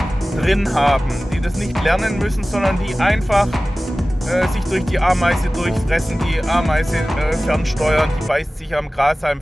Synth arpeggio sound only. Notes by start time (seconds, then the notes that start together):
0.10 B4
0.21 E4
0.32 B3
0.43 B3
0.54 F#4
0.65 B2
0.77 B3
0.88 F#3
0.99 B4
1.10 E4
1.21 B3
1.32 B3
1.43 F#4
1.54 B2
1.65 B3
1.76 F#3
1.88 B4
1.99 E4
2.10 B3
2.21 B3
2.32 F#4
2.43 B2
2.54 B3
2.65 F#3
2.76 B4
2.88 E4
2.99 B3
3.10 B3
3.21 F#4
3.32 B2
3.43 B3
3.54 F#3
3.65 B4
3.77 E4
3.88 B3
3.99 B3
4.10 F#4
4.21 B2
4.32 B3
4.43 F#3
4.54 B4
4.65 E4
4.76 B3
4.88 B3
4.99 F#4
5.10 B2
5.21 B3
5.32 F#3
5.43 B4
5.54 E4
5.65 B3
5.76 B3
5.88 F#4
5.99 B2
6.10 B3
6.21 F#3
6.32 B4
6.43 E4
6.54 B3
6.65 B3
6.76 F#4
6.88 B2
6.99 B3
7.10 F#3
7.21 B4
7.32 E4
7.43 B3
7.54 B3
7.65 F#4
7.76 B2
7.88 B3
7.99 F#3
8.10 B4
8.21 E4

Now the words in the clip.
drin haben, die das nicht lernen müssen, sondern die einfach äh, sich durch die Ameise durchfressen, die Ameise äh, fernsteuern, die beißt sich am Grashalm